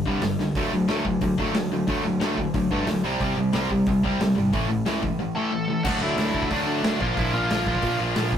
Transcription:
0.06 C2 G2 D3 G3, kick
0.22 G1 G2 D3, snare, open hi-hat
0.39 C#2 G2 D3, snare
0.55 D2 D3 F#3 A3, kick, open hi-hat
0.73 D2 D3 F#3
0.88 D2 D3 F#3 A3, snare, open hi-hat
1.05 D2 D3 F#3, kick
1.21 D2 D3 F#3, kick, open hi-hat
1.38 D2 D3 F#3 A3, kick
1.54 D2 D3 F#3, snare, open hi-hat
1.71 D2 D3 F#3
1.87 D2 D3 F#3 A3, kick, open hi-hat
2.04 D2 D3 F#3
2.20 D2 D3 F#3 A3, snare, open hi-hat
2.37 D3 F#3, kick
2.54 D2 D3 F#3, kick, open hi-hat
2.71 G2 D3 F#3 A3, kick
2.87 D2 D3 F#3, snare, open hi-hat
3.03 C2 C3 G3 C4
3.20 C2 C3 G3 C4, kick, open hi-hat
3.37 C2 C3 G3
3.53 C2 C3 G3 C4, snare, open hi-hat
3.70 C2 C3 G3, kick
3.86 C2 C3 G3, kick, open hi-hat
4.03 C2 C3 G3 C4, kick
4.20 C2 C3 G3, snare, open hi-hat
4.35 G#1 C3 G3
4.52 A1 A2 E3 A3, kick, open hi-hat
4.69 A1 A2 E3
4.85 C#2 A2 E3 A3, snare, open hi-hat
5.02 A2 E3, kick
5.19 A2 E3
5.35 A2 E3 A3 A4 A5
5.51 A2 E3
5.68 A2 E3
5.84 D2 D3 F#3 A3 D4 F#4 F#5, kick, crash
6.02 D2 E4 E5
6.17 D2, snare, open hi-hat
6.34 D2 D3 F#3 A3 D4 F#4, kick
6.43 kick
6.50 D2 D3 F#3 A3 D4 D5, kick, open hi-hat
6.67 D2
6.83 D2 D3 F#3 A3 D4 F#4, snare, open hi-hat
7.00 A#1 A#2 F3 A#3 D4 F4 F5, kick
7.17 A#1 E4 E5, kick, open hi-hat
7.34 A#1 F4 F5
7.49 A#1 A#2 F3 A#3 D4 F4, snare, open hi-hat
7.66 A#1 A#2 F3 A#3 D4, kick
7.75 kick
7.82 A#2, kick, open hi-hat
7.98 A#1 A#2 F3 A#3 D4 F4
8.16 A#1, snare, open hi-hat
8.32 E1, kick

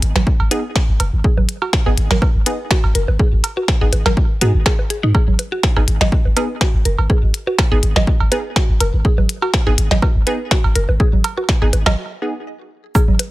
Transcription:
0.02 G#1, closed hi-hat
0.15 G#1, snare, low bongo, low conga
0.27 kick
0.40 G#1, cowbell
0.51 B3 D#4 G#4, closed hi-hat, low bongo
0.76 kick, snare
0.89 G#1
1.00 F#1, closed hi-hat, cowbell, low bongo
1.13 G#1
1.24 G#4, kick
1.37 G#1, low bongo, low conga
1.49 closed hi-hat
1.62 F#4, cowbell
1.73 kick, snare
1.86 G#1 B3 D#4 G#4, low bongo
1.98 G#1, closed hi-hat
2.11 G#1 A#4, snare, low conga
2.22 kick, cowbell, low bongo
2.35 G#1
2.46 B3 D#4 G#4 B4, closed hi-hat
2.71 F#4, kick, snare, low bongo
2.84 G#1, cowbell
2.95 F#1 A#4, closed hi-hat
3.08 G#1, low bongo
3.19 G#4, kick
3.33 G#1
3.44 closed hi-hat, cowbell
3.57 F#4, low bongo
3.68 kick, snare
3.81 G#1 B3 D#4 G#4
3.93 G#1, closed hi-hat, low bongo
4.06 G#1 A#4, snare, cowbell, low conga
4.17 kick
4.41 G#2 B3 D#4 F#4 G#4, closed hi-hat, low bongo
4.55 G#1
4.66 G#4, kick, snare, cowbell
4.79 low bongo
4.90 G#4, closed hi-hat
5.03 G#2 D#4
5.15 G#4, kick, cowbell
5.28 G#1, low conga
5.39 closed hi-hat, low bongo
5.52 F#4
5.63 kick, snare
5.76 G#1 B3 D#4 G#4, cowbell, low bongo
5.88 G#1, closed hi-hat
6.01 G#1 D#5, snare, low conga
6.12 kick
6.25 G#1, low bongo
6.37 B3 D#4 G#4 B4, closed hi-hat, cowbell
6.61 F#4, kick, snare, low bongo
6.74 G#1
6.85 F#1 A#4, closed hi-hat
6.98 G#1, cowbell
7.10 G#4, kick, low bongo
7.23 G#1
7.34 closed hi-hat
7.47 F#4, low bongo
7.58 kick, snare, cowbell
7.72 G#1 B3 D#4 G#4
7.83 G#1, closed hi-hat
7.96 G#1 D#5, snare, low bongo, low conga
8.07 kick
8.20 G#1, cowbell
8.32 B3 D#4 G#4 B4, closed hi-hat, low bongo
8.56 F#4, kick, snare
8.69 G#1
8.80 F#1 A#4, closed hi-hat, cowbell, low bongo
8.94 G#1
9.05 G#4, kick
9.18 G#1, low bongo, low conga
9.29 closed hi-hat
9.42 F#4, cowbell
9.54 kick, snare
9.67 G#1 B3 D#4 G#4, low bongo
9.78 G#1, closed hi-hat
9.91 G#1 D#5, snare, low conga
10.02 kick, cowbell, low bongo
10.15 G#1
10.27 B3 D#4 G#4 B4, closed hi-hat
10.51 F#4, kick, snare, low bongo
10.64 G#1, cowbell
10.75 F#1 A#4, closed hi-hat
10.89 G#1, low bongo
11.00 G#4, kick
11.13 G#1, low conga
11.24 closed hi-hat, cowbell
11.37 F#4, low bongo
11.49 kick, snare
11.62 G#1 B3 D#4 G#4
11.73 G#1, closed hi-hat, low bongo
11.86 G#1 D#5, snare, cowbell, low conga
12.22 B3 D#4 G#4
12.95 D#4 G#4, kick, cowbell, shaker
13.08 G#1, low conga
13.19 closed hi-hat, low bongo

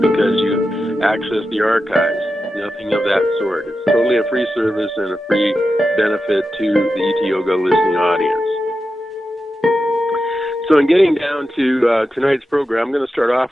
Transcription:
0.04 A4
1.96 D5
2.92 C5
3.16 A#4
3.88 D5
5.32 C5
5.56 A#4
5.79 D5
6.76 C5
7.00 A#4
7.72 A4
9.64 A#4

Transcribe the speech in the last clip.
because you access the archives. Nothing of that sort. It's totally a free service and a free benefit to the ET Yoga listening audience. So, in getting down to uh, tonight's program, I'm going to start off